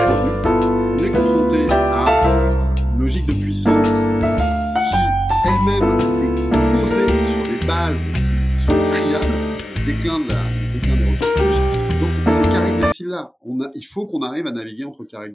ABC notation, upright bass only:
X:1
M:4/4
L:1/8
Q:"Swing" 1/4=112
K:Gdor
V:1 name="Upright bass" clef=bass
G,,,4 D,,2 _D,,2 | C,,4 G,,,4 | D,,2 ^F,,,2 G,,,2 _D,,2 | C,, z D,,2 E,,2 C,,2 |
F,,2 D,, z A,,, z B,,,2 | C,, z (3D,, C,, B,,, E,,2 F,,2 |]